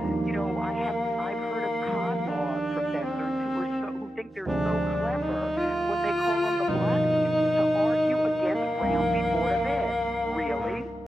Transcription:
0.00 4.45 D#2 soft
0.00 4.45 D#3 soft
0.00 1.84 F3 soft
0.00 1.85 G3 soft
0.00 2.30 A#3 medium
0.04 4.47 D4 soft
1.86 4.44 F3 soft
1.86 4.46 G3 soft
1.86 4.47 A#3 soft
1.86 4.47 F4 soft
2.28 3.05 D4 medium
3.04 4.13 C4 medium
4.46 6.67 D2 soft
4.46 6.67 C3 soft
4.46 6.67 F3 soft
4.46 6.67 G#3 soft
4.46 6.68 C4 soft
4.46 5.24 D4 medium
5.22 5.59 D#4 medium
5.57 6.70 F4 medium
6.68 8.82 G2 soft
6.68 8.88 B2 soft
6.68 8.84 D#3 soft
6.68 8.86 F3 soft
6.68 8.88 A#3 soft
6.68 8.55 D#4 medium
8.54 10.90 A#3 medium
8.81 11.06 C2 soft
8.81 11.06 G2 soft
8.86 11.06 D#3 soft
8.86 11.06 F3 soft
8.90 11.06 A#3 soft
8.90 11.06 D4 soft

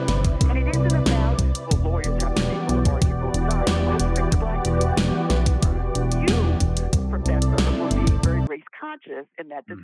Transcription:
0.00 1.67 C3 medium
0.00 1.67 C4 medium
0.00 1.67 E4 medium
0.00 1.69 B4 medium
0.00 6.89 D5 medium
0.08 0.36 G1 loud
0.08 snare medium
0.08 closed hi-hat medium
0.25 kick medium
0.25 closed hi-hat medium
0.41 0.68 C2 medium
0.41 kick loud
0.41 closed hi-hat medium
0.73 1.01 C2 loud
0.73 closed hi-hat medium
0.90 closed hi-hat medium
1.06 1.34 C2 loud
1.06 snare loud
1.06 closed hi-hat medium
1.39 1.52 C2 medium
1.39 kick medium
1.39 closed hi-hat medium
1.55 closed hi-hat medium
1.71 1.99 E1 loud
1.71 6.89 E3 medium
1.71 6.89 B3 medium
1.71 6.89 F#4 medium
1.71 6.89 G4 medium
1.71 kick loud
1.71 closed hi-hat medium
2.04 2.31 E1 medium
2.04 closed hi-hat medium
2.20 closed hi-hat medium
2.36 2.50 E1 loud
2.36 snare loud
2.36 closed hi-hat loud
2.69 2.97 B1 loud
2.69 closed hi-hat medium
2.85 kick loud
2.85 closed hi-hat medium
3.02 3.29 E1 medium
3.02 kick loud
3.02 closed hi-hat medium
3.34 3.62 E1 medium
3.34 closed hi-hat medium
3.51 closed hi-hat medium
3.67 3.94 E1 medium
3.67 snare loud
3.67 closed hi-hat medium
4.00 4.27 E1 medium
4.00 closed hi-hat medium
4.16 closed hi-hat medium
4.32 4.60 E1 loud
4.32 kick loud
4.32 closed hi-hat medium
4.65 4.92 E1 medium
4.65 closed hi-hat medium
4.81 closed hi-hat medium
4.97 5.11 E1 loud
4.97 snare loud
4.97 closed hi-hat medium
5.30 5.57 B1 loud
5.30 snare medium
5.30 closed hi-hat medium
5.46 kick loud
5.46 closed hi-hat medium
5.63 5.90 E1 medium
5.63 kick loud
5.63 closed hi-hat medium
5.95 6.23 E1 medium
5.95 closed hi-hat medium
6.12 closed hi-hat medium
6.28 6.55 E1 medium
6.28 snare loud
6.28 closed hi-hat medium
6.60 6.88 E1 medium
6.60 kick medium
6.60 closed hi-hat medium
6.77 closed hi-hat medium
6.93 7.21 C2 loud
6.93 8.47 C3 medium
6.93 8.47 C4 medium
6.93 8.47 E4 medium
6.93 8.47 A4 medium
6.93 8.47 D5 medium
6.93 kick loud
6.93 closed hi-hat medium
7.26 7.53 C2 medium
7.26 closed hi-hat medium
7.42 closed hi-hat medium
7.58 7.72 C2 loud
7.58 snare loud
7.58 closed hi-hat loud
7.91 8.18 G1 loud
7.91 closed hi-hat medium
8.07 kick loud
8.07 closed hi-hat medium
8.23 8.47 C2 medium
8.23 kick loud
8.23 closed hi-hat medium

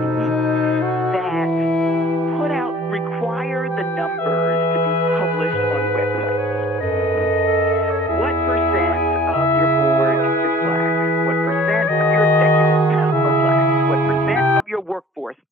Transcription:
0.00 1.12 B2 medium
0.00 0.83 D#4 medium
0.00 0.34 A4 soft
0.00 0.34 C5 soft
0.34 1.28 A4 soft
0.34 1.27 C5 soft
0.82 1.30 F#4 medium
1.29 2.58 E3 medium
1.29 2.73 E4 medium
1.78 3.20 G4 soft
1.78 2.63 B4 soft
2.73 4.03 E3 soft
2.73 3.23 D5 medium
3.22 4.18 G4 soft
3.22 3.70 C5 soft
3.70 4.20 G5 medium
4.18 5.55 E3 medium
4.18 6.78 G#4 medium
4.18 6.78 B4 soft
4.18 5.11 E5 medium
5.09 6.39 B4 medium
5.54 6.83 G#2 soft
6.37 6.79 C#5 medium
6.80 8.08 F#2 medium
6.80 8.06 A4 soft
6.80 7.45 B4 soft
6.80 7.74 D#5 medium
7.46 8.08 A4 soft
7.72 7.84 E5 medium
7.82 7.92 D#5 medium
7.91 8.01 C#5 medium
7.99 8.09 D#5 medium
8.07 9.33 E2 medium
8.07 9.33 E4 medium
8.07 9.18 G#4 medium
8.07 8.94 E5 medium
8.93 9.33 G#5 medium
9.33 10.32 C#3 medium
9.33 11.58 E4 medium
9.33 11.59 G#4 medium
9.33 10.20 E5 medium
10.19 11.49 B4 medium
10.61 11.85 E3 medium
11.47 11.90 C#5 medium
11.88 13.14 D#3 medium
11.88 13.09 F#4 medium
11.88 13.09 G#4 medium
11.88 12.86 D#5 loud
13.12 14.35 C#3 medium
13.12 14.33 E4 medium
13.12 14.33 G#4 medium
13.12 13.90 E5 medium
14.34 14.60 C3 medium
14.34 14.60 E4 medium
14.34 14.60 G4 medium
14.34 14.60 G5 loud

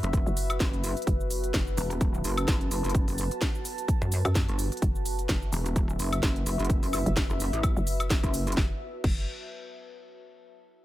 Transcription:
0.00 0.24 F#1 loud
0.00 8.53 F#4 medium
0.00 8.53 B4 medium
0.00 1.06 E5 medium
0.00 closed hi-hat medium
0.00 shaker soft
0.13 kick loud
0.13 closed hi-hat medium
0.13 shaker soft
0.27 0.59 F#1 loud
0.27 shaker soft
0.37 open hi-hat loud
0.37 shaker medium
0.50 closed hi-hat medium
0.50 high woodblock medium
0.50 shaker soft
0.60 0.95 F#1 loud
0.60 kick loud
0.60 snare loud
0.60 closed hi-hat medium
0.60 shaker soft
0.73 closed hi-hat soft
0.84 open hi-hat loud
0.84 shaker medium
0.97 closed hi-hat soft
0.97 shaker soft
1.02 closed hi-hat medium
1.07 1.52 F#1 loud
1.07 4.81 A5 medium
1.07 kick loud
1.07 closed hi-hat medium
1.07 shaker soft
1.20 shaker soft
1.30 open hi-hat loud
1.30 shaker medium
1.44 closed hi-hat medium
1.44 shaker soft
1.54 1.76 F#1 loud
1.54 kick loud
1.54 snare loud
1.54 closed hi-hat medium
1.54 shaker soft
1.67 shaker soft
1.77 2.23 E1 loud
1.77 open hi-hat loud
1.77 shaker medium
1.91 closed hi-hat medium
1.91 shaker soft
2.01 kick loud
2.01 closed hi-hat medium
2.01 shaker soft
2.14 shaker soft
2.24 2.46 F#1 loud
2.24 open hi-hat loud
2.24 shaker medium
2.38 closed hi-hat medium
2.38 high woodblock medium
2.38 shaker soft
2.48 2.70 F#1 loud
2.48 kick loud
2.48 snare loud
2.48 closed hi-hat medium
2.48 shaker soft
2.61 closed hi-hat soft
2.71 2.82 F#1 loud
2.71 open hi-hat loud
2.71 shaker medium
2.84 3.06 F#1 loud
2.84 closed hi-hat soft
2.84 shaker soft
2.89 closed hi-hat medium
2.95 kick loud
2.95 closed hi-hat medium
2.95 shaker soft
3.08 3.29 F#1 loud
3.08 open hi-hat medium
3.08 shaker soft
3.18 open hi-hat loud
3.18 shaker medium
3.31 closed hi-hat medium
3.31 shaker soft
3.41 kick loud
3.41 snare loud
3.41 closed hi-hat medium
3.41 shaker soft
3.55 shaker soft
3.65 open hi-hat loud
3.65 shaker medium
3.78 closed hi-hat medium
3.78 shaker soft
3.88 kick loud
3.88 closed hi-hat medium
3.88 shaker soft
4.02 4.23 F#2 loud
4.02 shaker soft
4.12 open hi-hat loud
4.12 shaker medium
4.25 4.46 F#2 loud
4.25 closed hi-hat medium
4.25 high woodblock medium
4.25 shaker soft
4.35 kick loud
4.35 snare loud
4.35 closed hi-hat medium
4.35 shaker soft
4.48 4.70 G1 loud
4.48 closed hi-hat soft
4.59 open hi-hat loud
4.59 shaker medium
4.72 closed hi-hat soft
4.72 shaker soft
4.77 closed hi-hat medium
4.82 5.27 F#1 medium
4.82 8.56 E5 medium
4.82 kick loud
4.82 closed hi-hat medium
4.82 shaker soft
4.95 shaker soft
5.06 open hi-hat loud
5.06 shaker medium
5.19 closed hi-hat medium
5.19 shaker soft
5.29 5.51 F#1 loud
5.29 kick loud
5.29 snare loud
5.29 closed hi-hat medium
5.29 shaker soft
5.42 shaker soft
5.52 5.98 E1 loud
5.52 open hi-hat loud
5.52 shaker medium
5.66 closed hi-hat medium
5.66 shaker soft
5.76 kick loud
5.76 closed hi-hat medium
5.76 shaker soft
5.89 shaker soft
5.99 6.21 F#1 loud
5.99 open hi-hat loud
5.99 shaker medium
6.13 closed hi-hat medium
6.13 high woodblock medium
6.13 shaker soft
6.23 6.45 F#1 loud
6.23 kick loud
6.23 snare loud
6.23 closed hi-hat medium
6.23 shaker soft
6.36 closed hi-hat soft
6.46 6.57 F#1 medium
6.46 open hi-hat loud
6.46 shaker medium
6.59 6.81 F#1 loud
6.59 closed hi-hat medium
6.59 shaker soft
6.65 closed hi-hat medium
6.70 kick loud
6.70 closed hi-hat medium
6.70 shaker soft
6.83 7.04 F#1 loud
6.83 open hi-hat medium
6.83 shaker soft
6.93 open hi-hat loud
6.93 high woodblock medium
6.93 shaker medium
7.06 7.28 F#1 loud
7.06 closed hi-hat medium
7.06 shaker soft
7.17 kick loud
7.17 snare loud
7.17 closed hi-hat medium
7.17 shaker soft
7.30 7.51 F#1 loud
7.30 shaker soft
7.40 open hi-hat loud
7.40 shaker medium
7.53 7.75 A1 loud
7.53 closed hi-hat medium
7.53 shaker soft
7.63 kick loud
7.63 closed hi-hat medium
7.63 high woodblock medium
7.63 shaker soft
7.77 8.21 F#1 loud
7.77 shaker soft
7.87 open hi-hat loud
7.87 shaker medium
8.00 closed hi-hat medium
8.00 high woodblock medium
8.00 shaker soft
8.10 kick loud
8.10 snare loud
8.10 closed hi-hat medium
8.10 shaker soft
8.23 8.56 F#1 loud
8.23 kick medium
8.23 closed hi-hat soft
8.23 shaker soft
8.34 open hi-hat loud
8.34 shaker medium
8.47 closed hi-hat medium
8.47 shaker soft
8.52 closed hi-hat medium
8.57 8.71 F#1 medium
8.57 kick loud
8.57 snare medium
9.04 9.26 F#1 loud
9.04 kick loud
9.04 crash medium

